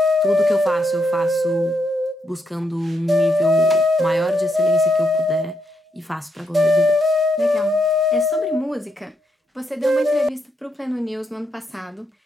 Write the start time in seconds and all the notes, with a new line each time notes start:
Already playing: D#5
0.21 D5 D#5
0.67 C5
3.08 D5
3.42 D#5
3.99 C5
4.29 D5
4.54 D#5
6.55 D5
7.01 D#5
7.38 D5
7.58 D5
7.70 D#5
9.83 C5
10.05 D5